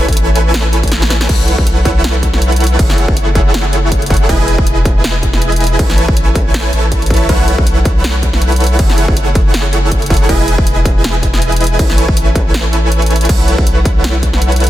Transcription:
0.08 A1, kick, closed hi-hat
0.13 closed hi-hat
0.17 closed hi-hat
0.36 closed hi-hat
0.54 snare, closed hi-hat
0.73 closed hi-hat
0.83 kick, closed hi-hat
0.88 closed hi-hat
0.92 snare, closed hi-hat
1.02 snare
1.10 snare, closed hi-hat
1.21 snare
1.29 B1 E4 A4 C#5 F#5, kick, closed hi-hat, crash
1.48 closed hi-hat
1.58 B1 E4 B4, kick
1.67 closed hi-hat
1.85 kick, closed hi-hat
2.04 snare, closed hi-hat
2.23 kick, closed hi-hat
2.34 snare
2.42 closed hi-hat
2.52 closed hi-hat
2.56 closed hi-hat
2.60 closed hi-hat
2.64 closed hi-hat
2.67 closed hi-hat
2.79 F#1 G#4 A4 C#5, kick, closed hi-hat, crash
2.90 snare
2.98 closed hi-hat
3.08 F#1, kick
3.17 closed hi-hat
3.35 kick, closed hi-hat
3.54 snare, closed hi-hat
3.73 closed hi-hat
3.92 kick, closed hi-hat
4.02 closed hi-hat
4.06 closed hi-hat
4.10 kick, closed hi-hat
4.14 closed hi-hat
4.17 closed hi-hat
4.29 E1 E4 G#4 B4 D#5 G#5, kick, closed hi-hat, crash
4.48 closed hi-hat
4.58 E1 E4 G#4 B4 D#5, kick
4.67 closed hi-hat
4.85 kick, closed hi-hat
5.04 snare, closed hi-hat
5.23 kick, closed hi-hat
5.33 snare
5.42 closed hi-hat
5.52 closed hi-hat
5.56 closed hi-hat
5.60 closed hi-hat
5.64 closed hi-hat
5.67 closed hi-hat
5.79 A1, kick, closed hi-hat, crash
5.90 snare
5.98 closed hi-hat
6.08 A1 E4 A4 B4 C#5, kick
6.17 closed hi-hat
6.35 kick, closed hi-hat
6.54 snare, closed hi-hat
6.73 A1 E4 A4 B4 C#5 A5, closed hi-hat
6.92 kick, closed hi-hat
7.02 closed hi-hat
7.06 closed hi-hat
7.10 kick, closed hi-hat
7.14 closed hi-hat
7.17 closed hi-hat
7.29 B1 E4 A4 B4 C#5 F#5, kick, closed hi-hat, crash
7.48 closed hi-hat
7.58 B1 E4 A4, kick
7.67 closed hi-hat
7.85 kick, closed hi-hat
8.04 snare, closed hi-hat
8.23 kick, closed hi-hat
8.33 snare
8.42 closed hi-hat
8.52 closed hi-hat
8.56 closed hi-hat
8.60 closed hi-hat
8.64 closed hi-hat
8.67 closed hi-hat
8.79 F#1, kick, closed hi-hat, crash
8.90 snare
8.98 closed hi-hat
9.08 F#1 E4 G#4 A4 C#5, kick
9.17 closed hi-hat
9.35 kick, closed hi-hat
9.54 snare, closed hi-hat
9.73 closed hi-hat
9.92 kick, closed hi-hat
10.02 closed hi-hat
10.06 closed hi-hat
10.10 kick, closed hi-hat
10.14 closed hi-hat
10.17 closed hi-hat
10.29 E1 E4 G#4 B4 D#5 G#5, kick, closed hi-hat, crash
10.48 closed hi-hat
10.58 E1 E4 D#5, kick
10.67 closed hi-hat
10.85 kick, closed hi-hat
11.04 snare, closed hi-hat
11.23 kick, closed hi-hat
11.34 snare
11.42 closed hi-hat
11.52 closed hi-hat
11.56 closed hi-hat
11.61 closed hi-hat
11.64 closed hi-hat
11.67 closed hi-hat
11.79 A1 E4 A4 C#5 G#5, kick, closed hi-hat, crash
11.90 snare
11.98 closed hi-hat
12.08 A1, kick
12.17 closed hi-hat
12.35 kick, closed hi-hat
12.54 snare, closed hi-hat
12.73 closed hi-hat
12.92 closed hi-hat
13.02 closed hi-hat
13.06 closed hi-hat
13.11 closed hi-hat
13.16 closed hi-hat
13.21 closed hi-hat
13.25 closed hi-hat
13.29 B1, kick, closed hi-hat, crash
13.48 closed hi-hat
13.58 B1 E4 B4, kick
13.67 closed hi-hat
13.85 kick, closed hi-hat
14.04 snare, closed hi-hat
14.23 kick, closed hi-hat
14.33 snare
14.42 closed hi-hat
14.52 closed hi-hat
14.56 closed hi-hat
14.60 closed hi-hat
14.64 closed hi-hat

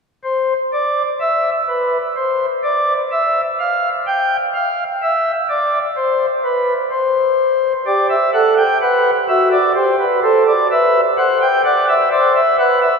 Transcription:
0.24 C5
0.73 D5
1.20 E5
1.68 B4
2.16 C5
2.63 D5
3.11 E5
3.59 F5
4.07 G5
4.54 F5
5.02 E5
5.49 D5
5.96 C5
6.44 B4
6.91 C5
7.86 G4 D5
8.09 E5
8.33 A4 F#5
8.57 G5
8.81 B4 F#5
9.28 F#4 E5
9.52 D5
9.75 G4 C5
9.99 B4
10.23 A4 C5
10.47 D5
10.71 B4 E5
11.18 C5 F#5
11.41 G5
11.64 D5 F#5
11.89 E5
12.11 C5 D5
12.36 E5
12.59 B4 F#5
12.82 E5

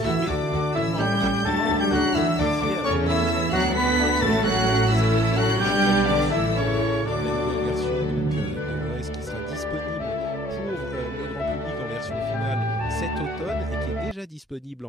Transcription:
0.04 D2 E3 A3 E4 F#4 A4 E5 E6
0.27 D2 D3 A3 D4 F#4 A4 D5 D6
0.52 D2 A3 F#4 A4
0.74 A1 E3 A3 C#4 E4 A4 E5 E6
0.97 A1 G3 A3 C#4 E4 G4 A4 G5 G6
1.10 G3
1.22 A1 A3 C#4 E4 A4
1.45 D2 F#3 A3 D4 F#4 A4 A5 A6
1.68 D2 A3 D4 F#4 A4
1.80 G3 G4 G5 G6
1.91 D2 F#3 A3 D4 F#4 A4 F#5 F#6
2.14 D2 E3 A3 D4 E4 F#4 A4 E5 E6
2.38 D2 D3 A3 D4 F#4 A4 D5 D6
2.61 D2 A3 D4 F#4 A4
2.83 E2 C#3 A3 C#4 A4 C#5 C#6
3.07 E3 E4 E5 E6
3.32 A3 C#4
3.52 D2 F#3 B3 D4 F#4 A4 F#5 F#6
3.76 B3 B4 B5 B6
3.99 A3 D4
4.21 A1 A2 A3 C#4 F#4 A4 A5 A6
4.44 F#3 F#4 F#5 F#6
4.67 A3 C#4
4.90 E3 A3 C#4 E4 A4 E5 E6
5.36 F#3 A3 C#4 F#4 F#5 F#6
5.59 B1 G3 B3 D4 G4 D5 G5 G6
6.06 D3 D4 D5 D6
6.30 A1 E3 A3 E4 A4 E5 E6
6.55 C#3 C#4 C#5 C#6
7.05 D2 D3 F#3 A3 D4 F#4 A4 D5 D6
7.23 D3
7.38 D3
7.46 D3
7.55 D3
7.62 D3
7.70 D3
7.80 B4
7.86 D3
7.94 D3
8.02 D3 A4
8.09 D3
8.17 D3
8.26 D3
8.30 D3 C#5
8.42 D3
8.55 D2 D4 A4 B4 D5
8.67 F#4 A4 D5
8.80 D4 A4 D5
8.90 F#4 A4 D5
9.02 D4 A4 D5
9.13 F#4 A4 D5
9.26 D2 D4 G4 B4 D5
9.38 D4 E4 B4
9.49 D4 G4 D5
9.61 D4 E4 B4
9.74 D4 G4 D5
9.86 D4 E4 B4
9.98 C#2 C#4 G4 A4 C#5 E5
10.11 E4 A4
10.21 C#4 G4 C#5
10.33 E4 A4 D5
10.46 C#4 G4 C#5
10.58 E4 A4
10.68 C#2 C#4 G4 B4 C#5
10.80 E4 A4
10.92 C#4 G4 A4 C#5
11.04 E4 A4
11.15 C#4 G4 C#5
11.26 E4 A4
11.37 D2 D4 F#4 A4 D5 E5
11.49 D4 F#4 A4
11.63 D4 F#4 D5
11.73 D4 F#4 A4
11.85 D4 F#4 D5
11.97 D4 F#4 A4
12.08 A1 A2 A3 E4 G4 E5
12.22 C#4 G4 A4
12.33 A3 E4 G4 G5
12.45 C#4 G4 A4
12.57 A3 E4 G4
12.68 C#4 G4 A4
12.78 D2 A3 F#4 D5 A5
12.91 D4 A4
13.03 A3 F#4 D5
13.15 D4 A4 G5
13.25 A3 F#4 D5 F#5
13.38 D4 A4
13.48 D2 A3 F#4 A4 D5 E5
13.61 D4 A4
13.72 A3 F#4 D5
13.84 D4 A4
13.95 A3 F#4 D5 E5
14.07 D4 A4

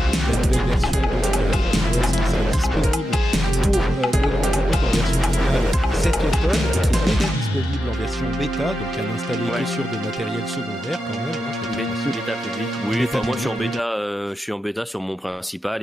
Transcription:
Already playing: C2 G#3 C4 F4 A#4
0.03 G#3 F4 C5
0.13 snare, closed hi-hat
0.24 G4
0.33 G1, closed hi-hat
0.43 kick, closed hi-hat
0.53 F1 G#4, closed hi-hat
0.73 kick
0.83 low woodblock
0.93 F1 F3 G#4, kick, closed hi-hat
1.04 low woodblock
1.23 G4, closed hi-hat
1.33 closed hi-hat, low woodblock
1.53 G#3 F4 C5, kick, closed hi-hat, low woodblock
1.63 G#3 F4 C5
1.73 F1, snare, closed hi-hat
1.83 E4
1.93 closed hi-hat
2.03 closed hi-hat, low woodblock
2.13 E4, closed hi-hat
2.33 F1
2.53 C2 C5, kick, closed hi-hat
2.64 low woodblock
2.73 F1
2.84 A#4, kick, closed hi-hat
2.93 closed hi-hat, low woodblock
3.13 G#3 F4 G#4 C5, kick, closed hi-hat, low woodblock
3.23 G#3 F4 C5
3.33 F1, snare, closed hi-hat
3.44 G4
3.53 closed hi-hat
3.64 kick, closed hi-hat
3.73 G4, closed hi-hat
4.04 low woodblock
4.13 F1 G#4 A#4, kick, closed hi-hat
4.23 low woodblock
4.43 G4, closed hi-hat
4.53 closed hi-hat, low woodblock
4.73 G#3 F4 C5, kick, closed hi-hat, low woodblock
4.83 G#3 F4 C5
4.93 F1, snare, closed hi-hat
5.03 E4
5.13 closed hi-hat
5.24 closed hi-hat, low woodblock
5.33 E4, closed hi-hat
5.53 F1
5.73 C2 C5, kick, closed hi-hat
5.84 low woodblock
5.93 F1
6.04 A#4, kick, closed hi-hat
6.13 F1, closed hi-hat, low woodblock
6.33 C2 G#3 F4 G#4 C5, kick, closed hi-hat, low woodblock
6.53 C2, snare, closed hi-hat
6.64 A#4
6.73 F2, closed hi-hat
6.84 kick, closed hi-hat
6.93 G#1 C5, snare, closed hi-hat
7.07 snare
7.13 G#1, kick
7.20 snare, low woodblock
7.33 F3 C4 G4 F5, closed hi-hat, crash, sub drop
7.64 closed hi-hat
7.73 closed hi-hat
7.93 closed hi-hat
8.13 closed hi-hat
8.33 closed hi-hat
8.44 closed hi-hat
8.53 closed hi-hat
8.93 closed hi-hat
9.23 closed hi-hat
9.33 closed hi-hat
9.53 closed hi-hat
9.73 closed hi-hat
9.93 closed hi-hat
10.03 closed hi-hat
10.13 closed hi-hat
10.53 A#2 A#3 C#5, closed hi-hat
10.84 closed hi-hat
10.93 closed hi-hat
11.13 closed hi-hat
11.33 closed hi-hat
11.53 closed hi-hat
11.64 closed hi-hat
11.73 closed hi-hat
12.13 closed hi-hat
12.44 closed hi-hat
12.53 closed hi-hat
12.73 closed hi-hat
12.93 closed hi-hat
13.13 closed hi-hat
13.23 closed hi-hat
13.33 closed hi-hat
13.73 F3 C4 G4 F5, closed hi-hat

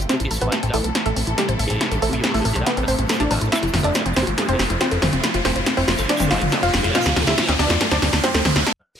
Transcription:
Already playing: riser
0.09 C3 E3 A3 C4 E4 A4 C5, snare, closed hi-hat
0.20 A1 E4, closed hi-hat
0.31 A1 A4, open hi-hat
0.41 A1 B3 B4 C5, closed hi-hat
0.52 E5, snare, closed hi-hat
0.63 A1 C4, closed hi-hat
0.74 A1 A3 E4 A4, open hi-hat
0.84 B1 A4, closed hi-hat
0.95 C5, snare, closed hi-hat
1.06 A1 A3 A4 E5, closed hi-hat
1.16 A1 C4, open hi-hat
1.27 A1 E4, closed hi-hat
1.38 G3 G4 A4, snare, closed hi-hat
1.49 A1 C5, closed hi-hat
1.59 A1 E5, open hi-hat
1.70 A1 C4, closed hi-hat
1.81 E4, snare, closed hi-hat
1.91 A1 A4, closed hi-hat
2.02 A1 A3 A4 C5, open hi-hat
2.13 A1 E5, closed hi-hat
2.24 C4, snare, closed hi-hat
2.34 A1 A3 E4 A4, open hi-hat
2.45 A1 A4, open hi-hat
2.56 B1 C5, closed hi-hat
2.66 B3 B4 E5, snare, closed hi-hat
2.77 A1 C4, closed hi-hat
2.88 A1 C4 C5, open hi-hat
2.99 A1 C4, closed hi-hat
3.09 A4, snare, closed hi-hat
3.20 A1 D4 E4 D5, closed hi-hat
3.31 A1 A5, open hi-hat
3.41 A1 E4, closed hi-hat
3.52 C3 F3 C4 E4 F4 E5, snare, closed hi-hat
3.63 F1 E4, closed hi-hat
3.74 F1 F4, snare, open hi-hat, mid tom
3.84 F1 D4 A4 D5, closed hi-hat
3.95 C5, snare, closed hi-hat
4.06 F1 C4, closed hi-hat
4.16 F1 C4 E4 C5, snare, open hi-hat
4.27 G1 F4, closed hi-hat
4.38 A4, snare, closed hi-hat
4.49 F1 C4 C5, closed hi-hat
4.59 F1 C4, snare, open hi-hat
4.70 F1 E4, closed hi-hat
4.81 C4 F4 C5, snare, closed hi-hat
4.91 F1 A4, closed hi-hat
5.02 F1 C5, snare, open hi-hat, mid tom
5.13 F1 C4, closed hi-hat
5.24 E4, snare, closed hi-hat
5.34 F1 F4, closed hi-hat
5.45 F1 C4 A4 C5, snare, open hi-hat
5.56 F1 C5, closed hi-hat
5.66 C4, snare, closed hi-hat
5.77 F1 C4 E4 C5, open hi-hat
5.88 F1 F4, snare, open hi-hat
5.99 G1 A4, closed hi-hat
6.09 D4 C5 D5, snare, closed hi-hat
6.20 F1 C4, closed hi-hat, mid tom
6.31 F1 E4 F4 F5, snare, open hi-hat
6.41 F1 F4, closed hi-hat, mid tom
6.52 A4, snare, closed hi-hat
6.63 F1 F4 C5 F5, closed hi-hat
6.74 F1 C4, snare, open hi-hat
6.84 F1 E4, closed hi-hat
6.95 C4 D4 F4 F5, snare, closed hi-hat
7.06 D2 D4, snare, closed hi-hat
7.16 D2 F4, snare, open hi-hat, mid tom
7.27 D2 E4 A4 E5, snare, closed hi-hat
7.38 C5, snare, closed hi-hat
7.49 D2 C4, snare, closed hi-hat
7.59 D2 D4 D5, snare, open hi-hat
7.70 E2 F4, snare, closed hi-hat
7.81 A4, snare, closed hi-hat
7.91 D2 D4 C5 D5, snare, closed hi-hat
8.02 D2 C4, snare, open hi-hat
8.13 D2 D4, snare, closed hi-hat
8.24 C4 F4 C5, snare, closed hi-hat
8.34 D2 A4, snare, closed hi-hat
8.45 D2 C5, snare, open hi-hat, mid tom
8.56 D2 C4, snare, closed hi-hat
8.66 D4, snare, closed hi-hat

